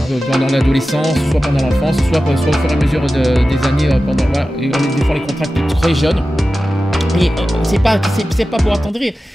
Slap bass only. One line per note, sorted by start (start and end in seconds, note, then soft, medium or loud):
1.16 1.69 D2 loud
1.71 1.97 C2 loud
2.81 2.94 A1 loud
2.97 3.34 D2 loud
3.51 3.89 D2 medium
3.91 4.17 C2 loud
5.56 6.09 E2 loud
6.11 6.37 D2 loud
7.21 7.34 A#1 loud